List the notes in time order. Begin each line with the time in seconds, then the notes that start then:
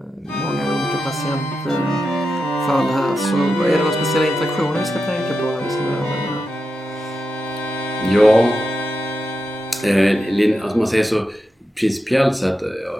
0.29 C3 D#4 G5 D#6
0.47 F4
0.63 D3 G4 D6
0.81 F4
0.98 D#3 D#4 C6
1.16 D4
1.33 C4
1.51 D#4
1.68 F3 D4 F5 A#5
1.87 D#5
2.05 C4 D5
2.24 C5
2.42 D3 D4
2.79 C3 D#4
2.98 F4
3.17 G3 D4 B4 B5
3.25 G#5
3.32 B5
3.36 D#4
3.55 F3 F4
3.74 G#4
3.94 D#3 G4
4.34 D3 F4
4.54 D#4
4.75 B2 D4 D5 G5
4.96 D#4
5.16 C3 F4
5.38 G4
5.59 D3 F4 B4 G5
6.04 D#4 B5
6.27 D4
6.50 C3 D#4 C5 G5